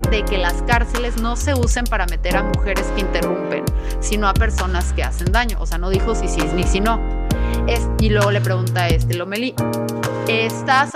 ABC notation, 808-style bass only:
X:1
M:4/4
L:1/16
Q:1/4=66
K:Fdor
V:1 name="808-style bass" clef=bass
F,,,3 F,,,3 F,, F,,,4 F,,,3 z2 | F,,,3 C,,3 =A,,, F,,,3 F,,,3 F,,,3 | B,,,3 B,,4 B,, z8 |]